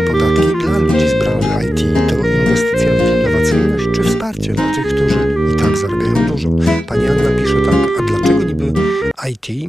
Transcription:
Already playing: tuba F2, clarinet A#4
0.11 tuba D#2, clarinet G4
0.37 steel-string acoustic guitar A#3 D#4 G4
0.54 clarinet F4
0.63 tuba D#2, clarinet G4
0.89 steel-string acoustic guitar A#3 D#4 G4
0.94 clarinet C5
1.17 tuba G#1
1.41 steel-string acoustic guitar C4 D#4 G#4
1.62 clarinet A#4
1.69 tuba D#2, clarinet G#4
1.95 steel-string acoustic guitar C4 D#4 G#4
2.21 tuba A#1, clarinet A#4
2.46 steel-string acoustic guitar A#3 D#4 G4
2.74 tuba A#1, clarinet C5
2.99 steel-string acoustic guitar A#3 D4 F4
3.26 tuba D#2, clarinet A#4
3.51 steel-string acoustic guitar A#3 D#4 G4, clarinet G#4
3.79 tuba A#1, clarinet G4
4.05 steel-string acoustic guitar A#3 D#4 G4
4.32 tuba G#1
4.57 steel-string acoustic guitar G#3 C4 D#4, clarinet D#4
4.84 tuba C#2, clarinet G#4
5.10 steel-string acoustic guitar G#3 C4 D#4
5.36 tuba D#2, clarinet G4
5.63 steel-string acoustic guitar G3 A#3 D#4
5.88 tuba A#1, clarinet F4
6.15 steel-string acoustic guitar G3 A#3 D#4, clarinet D#4
6.41 tuba E2
6.66 steel-string acoustic guitar G#3 B3 E4, clarinet E4
6.92 tuba B1, clarinet G#4
7.18 steel-string acoustic guitar G#3 B3 E4
7.45 tuba C#2, clarinet G4
7.71 steel-string acoustic guitar G#3 C#4 F4
7.96 tuba G#1, clarinet F4
8.23 steel-string acoustic guitar G#3 C#4 F4, clarinet G#4
8.49 tuba D#2
8.75 steel-string acoustic guitar G3 A#3 D#4, clarinet G4
9.02 tuba C#2, clarinet A#4

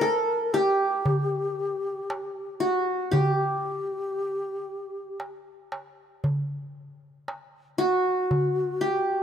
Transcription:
Already playing: ney A#4, qanun C5
0.01 qanun A4, darbuka tek
0.53 ney G4, qanun G4, darbuka tek
1.05 darbuka dum
2.10 darbuka tek
2.60 qanun F#4, darbuka ka
3.11 qanun G4, ney G4, darbuka dum
3.19 ney F#4
3.26 ney G4
3.65 darbuka ka
5.20 darbuka tek
5.72 darbuka tek
6.24 darbuka dum
7.28 darbuka tek
7.78 qanun F#4, ney F#4, darbuka ka
8.31 darbuka dum
8.81 qanun G4, darbuka ka

